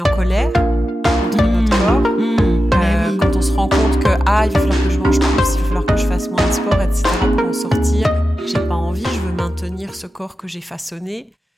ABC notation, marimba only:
X:1
M:4/4
L:1/16
Q:1/4=90
K:Bbmix
V:1 name="Marimba"
z2 [FB] [B,DFB] z2 [B,DFB] z3 [FB] [B,DFG] z2 [B,DFB] z | z2 [EG] [CDEG] z2 [CDEG] z3 [EG] [CDEG] z2 [CDEG] z | z2 [EA] [B,CEA] z2 [B,CEA] z3 [EA] [B,CEA] z2 [B,CEA] z | z2 [FG] [B,EFG] z2 [B,EFG] z3 [FG] [B,EFG] z2 [B,EFG] z |]